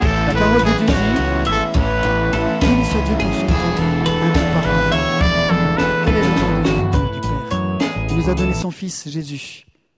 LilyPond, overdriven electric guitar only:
\new Staff \with { instrumentName = "Overdriven electric guitar" } { \time 6/8 \key a \major \tempo 4. = 70 <a, e a cis' e' a'>8 <a cis' e' a'>8 <a cis' e' a'>8 <a, e a cis' e' a'>8 <a cis' e' a'>4 | <a, e a cis' e' a'>8 <a cis' e' a'>8 <a cis' e' a'>8 <a, e a cis' e' a'>8 <a cis' e' a'>4 | <e b d' gis'>8 <b d' gis'>8 <e b d' gis'>8 <e b d' gis'>8 <e b d' gis'>4 | <e b d' gis'>8 <b d' gis'>8 <e b d' gis'>8 <e b d' gis'>8 <e b d' gis'>4 |
r2. | }